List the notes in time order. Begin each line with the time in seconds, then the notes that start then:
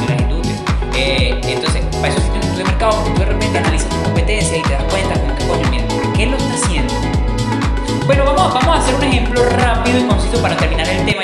Already playing: F#4 G#5
0.07 C#3, cross-stick, closed hi-hat, tambourine, high conga
0.18 B3 D#4 F#4 G#4, kick, closed hi-hat, tambourine
0.32 muted fingered electric bass stroke
0.44 G#2, open hi-hat, tambourine, high conga
0.57 closed hi-hat, tambourine, high conga
0.68 kick, clap, closed hi-hat
0.82 G#1 B3 F#4 G#4
0.93 clap, open hi-hat, tambourine
1.06 B3 D#4 F#4 G#4, closed hi-hat, tambourine
1.17 D#2 B3 D#4 F#4 G#4, kick, closed hi-hat
1.32 cross-stick
1.42 B3 D#4 F#4 G#4, open hi-hat, tambourine, low conga
1.56 B3 F#4 G#4, closed hi-hat, tambourine
1.68 kick, clap, closed hi-hat
1.82 D#2, closed hi-hat
1.92 B3 D#4 F#4 G#4, open hi-hat, tambourine
2.06 B3 D#4 F#4 G#4, closed hi-hat, tambourine
2.16 F#2 A3 C#4 E4 F#4 A4 B4 G#5 B5, kick, closed hi-hat, tambourine
2.31 tambourine
2.42 F#2, open hi-hat, tambourine, high conga
2.56 closed hi-hat, tambourine, high conga
2.67 kick, clap, closed hi-hat, tambourine
2.81 F#1 E4 F#4 A4, tambourine
2.91 open hi-hat, tambourine
3.05 A3 C#4 E4 G#4, closed hi-hat, tambourine, high conga
3.16 A3 C#4 E4 F#4 G#4 A4, kick, closed hi-hat, tambourine
3.29 F#2 A3 C#4 E4 G#4, tambourine
3.41 open hi-hat, tambourine, low conga
3.54 A3 C#4 E4 F#4 A4 G#5, closed hi-hat, tambourine
3.66 F#1, kick, clap, closed hi-hat, tambourine
3.80 cross-stick, closed hi-hat, tambourine
3.90 E2 B3 D#4 E4 F#4 G#4, open hi-hat, tambourine
4.05 G#2, cross-stick, closed hi-hat, tambourine, high conga
4.15 B3 D#4 F#4 G#4, kick, closed hi-hat, tambourine
4.30 muted fingered electric bass stroke, tambourine
4.40 E2, open hi-hat, tambourine, high conga
4.54 closed hi-hat, tambourine, high conga
4.65 kick, clap, closed hi-hat, tambourine
4.79 E1 D#4 E4 G#4, tambourine
4.89 clap, open hi-hat, tambourine
5.03 B3 D#4 F#4 G#4, closed hi-hat, tambourine
5.05 tambourine
5.14 B1 B3 D#4 E4 F#4 G#4, kick, closed hi-hat, tambourine
5.29 cross-stick, tambourine
5.39 E1 B3 D#4 F#4 G#4, open hi-hat, tambourine, low conga
5.53 B1 D#4 E4 G#4, closed hi-hat, tambourine
5.65 kick, clap, closed hi-hat, tambourine
5.78 A2, closed hi-hat, tambourine
5.89 B3 C#4 E4 G#4 A4, open hi-hat, tambourine
6.03 A2 B3 C#4 E4 G#4, closed hi-hat, tambourine
6.14 A2 B3 C#4 E4 G#5, kick, closed hi-hat, tambourine
6.29 tambourine
6.38 A2, open hi-hat, tambourine, high conga
6.52 closed hi-hat, tambourine, high conga
6.64 kick, clap, closed hi-hat, tambourine
6.77 A1 C#4 G#4 A4, tambourine
6.88 open hi-hat, tambourine
7.02 B3 C#4 E4 G#4, closed hi-hat, tambourine, high conga
7.13 C#4 G#4 A4, kick, closed hi-hat, tambourine
7.27 A2 B3 C#4 E4 G#4, tambourine
7.38 open hi-hat, tambourine, low conga
7.51 B3 C#4 E4 G#4 A4 G#5, closed hi-hat, tambourine
7.63 A1, kick, clap, closed hi-hat, tambourine
7.77 cross-stick, closed hi-hat, tambourine
7.87 A2 B3 C#4 E4 G#4, open hi-hat, tambourine
8.01 C#3, cross-stick, closed hi-hat, tambourine, high conga
8.12 B3 D#4 F#4 G#4, kick, closed hi-hat, tambourine
8.26 muted fingered electric bass stroke, closed hi-hat, tambourine
8.37 G#2, open hi-hat, tambourine, high conga
8.51 closed hi-hat, tambourine, high conga
8.62 kick, clap, closed hi-hat, tambourine
8.76 G#1 B3 F#4 G#4, closed hi-hat, tambourine
8.86 clap, open hi-hat, tambourine
9.00 B3 D#4 F#4 G#4, closed hi-hat, tambourine, high conga
9.11 D#2 B3 D#4 F#4 G#4, kick, closed hi-hat, tambourine
9.26 cross-stick, closed hi-hat, tambourine
9.36 G#1 B3 D#4 F#4 G#4, open hi-hat, tambourine, low conga
9.49 F#2 B3 F#4 G#4, closed hi-hat, tambourine
9.61 kick, clap, closed hi-hat, tambourine
9.75 F#2, closed hi-hat, tambourine
9.85 F#2 B3 D#4 F#4 G#4, cross-stick, open hi-hat, tambourine
9.99 B3 D#4 F#4 G#4, closed hi-hat, tambourine
10.10 F#2 A3 C#4 E4 F#4 A4 F#5 G#5, kick, closed hi-hat, tambourine
10.25 tambourine
10.35 F#2, open hi-hat, tambourine, high conga
10.49 closed hi-hat, tambourine, high conga
10.60 kick, clap, closed hi-hat, tambourine
10.74 F#1 E4 F#4 A4, tambourine
10.84 open hi-hat, tambourine
10.98 A3 C#4 E4 G#4, closed hi-hat, tambourine, high conga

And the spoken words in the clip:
De las industrias. Eh, entonces, para eso existe un estudio de mercado, porque tú de repente analizas tu competencia y te das cuenta como que, coño, mira, ¿a qué lo está haciendo? Bueno, vamos, vamos a hacer un ejemplo rápido y conciso para terminar el tema.